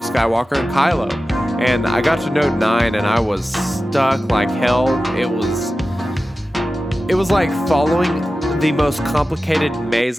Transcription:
Already playing: F#3 A#3
0.00 C#4 D#4 F4
0.17 kick, clap, closed hi-hat
0.36 muted fingered electric bass stroke, closed hi-hat
0.54 C#2 F#3 A#3 C#4 D#4 F4, clap, closed hi-hat
0.73 closed hi-hat
0.91 kick, closed hi-hat
1.11 D#2, clap, closed hi-hat
1.29 G#1 F#3 A#3 C4 D#4 F4, kick, closed hi-hat, tambourine
1.48 closed hi-hat
1.67 G#1, closed hi-hat, tambourine
1.85 F#3 A#3 C4 D#4 F4, closed hi-hat, tambourine
2.05 clap, closed hi-hat, tambourine
2.24 closed hi-hat
2.42 F#1 F#3 A#3 C4 D#4 F4, closed hi-hat, tambourine
2.61 closed hi-hat, tambourine
2.80 muted fingered electric bass stroke, kick, closed hi-hat, tambourine
2.98 G#2 F#3 A#3 C4 D#4 F4, closed hi-hat
3.16 kick, closed hi-hat, tambourine
3.36 C2, closed hi-hat, tambourine
3.54 F#3 A#3 C4 D#4 F4, clap, closed hi-hat, tambourine
3.73 G#2, closed hi-hat
3.92 closed hi-hat, tambourine
4.11 G#2, closed hi-hat, tambourine
4.29 F#3 A#3 C4 D#4 F4, kick, closed hi-hat, tambourine
4.49 closed hi-hat
4.67 G#1, closed hi-hat, tambourine
4.85 F#3 A#3 C4 D#4 F4, closed hi-hat, tambourine
5.05 clap, closed hi-hat, tambourine
5.24 closed hi-hat
5.42 F#1 F#3 A#3 C4 D#4 F4, closed hi-hat, tambourine
5.61 closed hi-hat, tambourine
5.79 F#2, kick, closed hi-hat, tambourine
5.98 F#3 A#3 C4 D#4 F4, closed hi-hat
6.16 C2, kick, closed hi-hat, tambourine
6.36 G#1, closed hi-hat, tambourine
6.54 G#1 F#3 A#3 C4 D#4 F4, clap, closed hi-hat, tambourine
6.74 closed hi-hat
6.92 kick, closed hi-hat, tambourine
7.11 G#1, closed hi-hat, tambourine
7.29 D#2 F#3 A#3 C#4 D#4 F4, kick, closed hi-hat, tambourine
7.49 closed hi-hat
7.67 D#2, closed hi-hat, tambourine
7.86 F#3 A#3 C#4 D#4 F4, closed hi-hat, tambourine
8.05 clap, closed hi-hat, tambourine
8.23 closed hi-hat
8.41 C#2 F#3 A#3 C#4 D#4 F4, closed hi-hat, tambourine
8.61 closed hi-hat, tambourine
8.79 muted fingered electric bass stroke, kick, closed hi-hat, tambourine
8.98 A#1 F#3 A#3 C#4 D#4 F4, closed hi-hat
9.17 kick, closed hi-hat, tambourine
9.36 F#2, closed hi-hat, tambourine
9.54 F#3 A#3 C#4 D#4 F4, clap, closed hi-hat, tambourine
9.73 A#1, closed hi-hat
9.92 closed hi-hat, tambourine

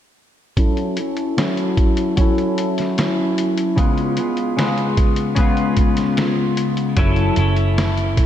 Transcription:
0.57 F#3 C#4 E4 A4, kick, closed hi-hat
0.77 closed hi-hat
0.97 C#4 E4 A4, closed hi-hat
1.17 closed hi-hat
1.37 F#3 C#4 E4 A4, snare, closed hi-hat
1.57 closed hi-hat
1.77 kick, closed hi-hat
1.97 closed hi-hat
2.16 F#3 C#4, kick, closed hi-hat
2.21 E4 A4
2.38 closed hi-hat
2.58 closed hi-hat
2.78 snare, closed hi-hat
2.98 snare, closed hi-hat
3.38 closed hi-hat
3.58 closed hi-hat
3.76 C#3 G#3 B3 F4, kick, closed hi-hat
3.98 closed hi-hat
4.16 G#3 B3 F4, closed hi-hat
4.37 closed hi-hat
4.57 C#3 G#3 B3 F4, snare, closed hi-hat
4.78 closed hi-hat
4.97 kick, closed hi-hat
5.16 closed hi-hat
5.35 C#3 G#3 B3, kick, closed hi-hat
5.41 F4
5.57 closed hi-hat
5.77 kick, closed hi-hat
5.97 snare, closed hi-hat
6.17 snare, closed hi-hat
6.57 closed hi-hat
6.77 closed hi-hat
6.97 F#1 F#3 C#4 E4 A4, kick, closed hi-hat
7.16 closed hi-hat
7.36 F#1 C#4 E4 A4, closed hi-hat
7.56 closed hi-hat
7.78 snare, closed hi-hat
7.97 closed hi-hat
8.17 B1, kick, closed hi-hat

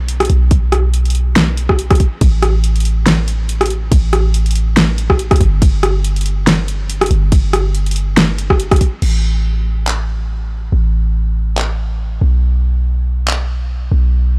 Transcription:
Already playing: B1
0.08 closed hi-hat
0.20 cross-stick, closed hi-hat
0.25 closed hi-hat
0.30 B1, closed hi-hat
0.51 kick, closed hi-hat
0.72 cross-stick, closed hi-hat
0.94 closed hi-hat
1.05 closed hi-hat
1.10 closed hi-hat
1.15 closed hi-hat
1.36 snare, closed hi-hat
1.57 closed hi-hat
1.69 kick, cross-stick
1.79 closed hi-hat
1.91 kick, cross-stick, closed hi-hat
1.95 closed hi-hat
2.00 kick, closed hi-hat
2.21 A1, kick, closed hi-hat, ride
2.43 cross-stick, closed hi-hat
2.64 closed hi-hat
2.76 closed hi-hat
2.80 closed hi-hat
2.85 closed hi-hat
3.06 snare, closed hi-hat, ride
3.28 closed hi-hat
3.49 closed hi-hat
3.61 cross-stick, closed hi-hat
3.66 closed hi-hat
3.70 closed hi-hat
3.92 A1, kick, closed hi-hat, ride
4.13 cross-stick, closed hi-hat
4.34 closed hi-hat
4.46 closed hi-hat
4.51 closed hi-hat
4.55 closed hi-hat
4.77 snare, closed hi-hat, ride
4.98 closed hi-hat
5.10 kick, cross-stick
5.19 closed hi-hat
5.31 kick, cross-stick, closed hi-hat
5.36 closed hi-hat
5.40 G1, kick, closed hi-hat
5.62 kick, closed hi-hat, ride
5.83 cross-stick, closed hi-hat
6.04 closed hi-hat
6.16 closed hi-hat
6.21 closed hi-hat
6.26 closed hi-hat
6.47 snare, closed hi-hat, ride
6.68 closed hi-hat
6.90 closed hi-hat
7.01 cross-stick, closed hi-hat
7.06 closed hi-hat
7.11 G1, closed hi-hat
7.32 kick, closed hi-hat, ride
7.53 cross-stick, closed hi-hat
7.75 closed hi-hat
7.86 closed hi-hat
7.91 closed hi-hat
7.96 closed hi-hat
8.17 snare, closed hi-hat, ride
8.38 closed hi-hat
8.50 kick, cross-stick
8.60 closed hi-hat
8.71 kick, cross-stick, closed hi-hat
8.76 closed hi-hat
8.81 kick, closed hi-hat
9.02 A1, crash
9.87 clap
10.72 A1
11.58 clap
12.21 B1
13.28 clap
13.92 B1

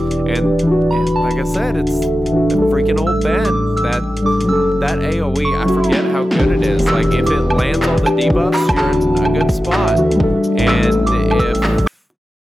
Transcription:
Already playing: E1 E3 D4 E4 G4 B4 D5 G5
0.11 closed hi-hat
0.35 closed hi-hat
0.42 E3 D4 G4
0.59 E3, closed hi-hat
0.67 D1 D4
0.71 F#4
0.82 E5
0.89 A4 B5
1.07 closed hi-hat
1.16 A5
1.31 closed hi-hat
1.54 F#5, closed hi-hat
1.87 closed hi-hat
2.02 closed hi-hat
2.26 closed hi-hat
2.32 E3 D4
2.36 F#4
2.50 closed hi-hat
2.54 G3 D4
2.58 A1 A3 A4
2.98 closed hi-hat
3.07 E6
3.21 closed hi-hat
3.43 D5 D6, closed hi-hat
3.47 G5
3.77 E6, closed hi-hat
3.93 E6, closed hi-hat
4.17 closed hi-hat
4.22 G3 D4 D6
4.26 A4
4.40 F#3, closed hi-hat
4.48 F#1 C#4 E6
4.52 A4
4.88 closed hi-hat
5.12 closed hi-hat
5.36 closed hi-hat
5.44 C#6, swell
5.65 F#3 C#4 F#4, closed hi-hat
5.84 closed hi-hat
5.92 snare
6.31 snare
6.35 E3
6.39 E1 D4 E4 G4, kick, impact
6.64 cabasa
6.72 B4
6.77 E1 D5, closed hi-hat
6.88 E6, clap
7.03 closed hi-hat
7.11 E1, cabasa
7.26 G5 D6, closed hi-hat
7.50 low woodblock
7.59 kick, closed hi-hat, cabasa
7.74 closed hi-hat
7.82 clap
7.97 kick, closed hi-hat
8.03 E3 D4, cabasa, low woodblock
8.08 G4
8.21 closed hi-hat
8.26 E3 D4
8.30 D1 D4 F#4, kick
8.53 A4 E5 B5, clap, cabasa
8.69 D1, kick, closed hi-hat, low woodblock
8.77 A5, clap
8.87 F#5
8.93 closed hi-hat
9.01 D1, cabasa
9.17 closed hi-hat
9.25 D1, low woodblock
9.41 low woodblock
9.49 A1, kick, closed hi-hat, cabasa
9.64 closed hi-hat
9.73 clap
9.88 closed hi-hat
9.94 D2 E3 D4, cabasa
9.98 F#4
10.11 G3, closed hi-hat
10.19 A1 A3 D4 A4, kick
10.44 cabasa
10.58 A1, closed hi-hat
10.68 E6, clap
10.83 closed hi-hat
10.91 A1, cabasa
11.06 D5 G5 D6, closed hi-hat
11.31 low woodblock
11.39 E6, kick, closed hi-hat, cabasa
11.53 E6, closed hi-hat
11.63 clap
11.78 kick, closed hi-hat
11.84 G3

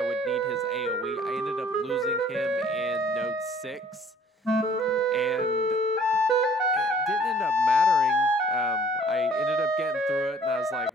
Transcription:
Already playing: C#5
0.26 B4
0.86 A#4
1.02 G#4
1.16 G4
1.74 G#4
1.89 B4
2.03 A#4
2.18 B4
2.34 C#5
2.62 D#5
4.46 A3
4.62 A4
4.79 B4
5.38 A4
5.99 A5
6.29 B4
6.44 A5
6.59 F#5
6.76 G#5
6.90 F#5
7.06 G#5
7.20 A5
8.09 G#5
8.39 F#5
9.00 E5
9.31 D#5
9.94 C#5
10.41 E5
10.56 D#5
10.72 F#5
10.85 E5

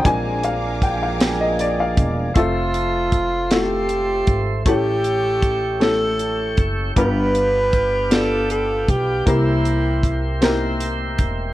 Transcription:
0.04 A#1 F3 G#3 A#3 C4 D4 G#4 F5 G#5 A#5 D6, kick, closed hi-hat
0.44 F5, closed hi-hat
0.82 G5, kick, closed hi-hat
1.03 F5
1.20 snare, closed hi-hat
1.41 D#5
1.59 D5, closed hi-hat
1.80 F5
1.97 E1, kick, closed hi-hat
2.34 F1 A3 C4 F4 A4 C5 E5 C6, kick, closed hi-hat
2.38 F4
2.74 closed hi-hat
3.12 kick, closed hi-hat
3.51 A3 C4 E4 F4 G4 A4, snare, closed hi-hat
3.89 closed hi-hat
4.27 G#1, kick, closed hi-hat
4.65 A1 A2 A3 C#4 E4 G4 A4 G5 C#6, kick, closed hi-hat
5.04 closed hi-hat
5.43 kick, closed hi-hat
5.80 A3 C#4 E4 G4 A4, snare, closed hi-hat
6.19 closed hi-hat
6.57 F#1, kick, closed hi-hat
6.96 G1 G2 B3 D4 F4 G4 B4 F5 D6, kick, closed hi-hat
7.35 closed hi-hat
7.73 kick, closed hi-hat
8.11 B3 D4 F4 G4 A4 D5, snare, closed hi-hat
8.50 A4, closed hi-hat
8.88 B1 G4, kick, closed hi-hat
9.26 C2 C3 A#3 C4 E4 G4 A#4 E5 C6, kick, closed hi-hat
9.66 closed hi-hat
10.04 kick, closed hi-hat
10.42 A#3 C4 D#4 G4 A#4, snare, closed hi-hat
10.49 E4
10.80 closed hi-hat
11.18 E1, kick, closed hi-hat

